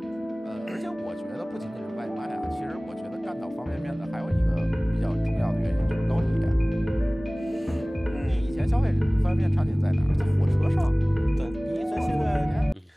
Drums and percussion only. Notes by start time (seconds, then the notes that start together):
0.02 open hi-hat, shaker
0.29 shaker
0.45 shaker
0.56 open hi-hat, shaker
0.82 shaker
0.98 open hi-hat, shaker
1.09 open hi-hat, shaker
1.36 shaker
1.52 shaker
1.62 open hi-hat, shaker
1.78 open hi-hat
1.89 shaker
2.05 open hi-hat, shaker
2.16 open hi-hat, shaker
2.43 frame drum, shaker
2.59 shaker
2.70 open hi-hat, shaker
2.97 shaker
3.12 open hi-hat, shaker
3.23 open hi-hat, shaker
3.50 shaker
3.66 frame drum, shaker
3.77 open hi-hat, shaker
3.93 open hi-hat
4.04 shaker
4.20 open hi-hat, shaker
4.31 kick, shaker
4.57 open hi-hat, claves, shaker
4.73 kick, cross-stick, shaker
4.85 shaker
5.11 open hi-hat, shaker
5.26 claves, shaker
5.38 shaker
5.64 kick, open hi-hat, shaker
5.79 frame drum, shaker
5.91 cross-stick, claves, shaker
6.18 open hi-hat, frame drum, shaker
6.34 shaker
6.45 kick, shaker
6.60 claves
6.72 open hi-hat, shaker
6.87 kick, cross-stick, shaker
6.99 shaker
7.26 open hi-hat, claves, shaker
7.42 shaker
7.53 shaker
7.67 frame drum
7.79 open hi-hat, shaker
7.95 kick, claves, shaker
8.06 cross-stick, shaker
8.22 kick
8.33 open hi-hat, shaker
8.48 shaker
8.59 kick, claves, shaker
8.86 open hi-hat, shaker
9.01 kick, cross-stick, shaker
9.13 shaker
9.29 claves
9.40 open hi-hat, shaker
9.56 shaker
9.67 shaker
9.93 kick, open hi-hat, claves, shaker
10.10 frame drum, shaker
10.20 cross-stick, shaker
10.47 open hi-hat, frame drum, shaker
10.63 claves, shaker
10.74 kick, shaker
11.01 open hi-hat, shaker
11.17 kick, cross-stick, shaker
11.28 claves, shaker
11.54 open hi-hat, shaker
11.71 shaker
11.82 shaker
11.97 frame drum, claves
12.09 open hi-hat, shaker
12.24 kick, shaker
12.35 cross-stick, shaker
12.51 kick
12.62 open hi-hat, claves, shaker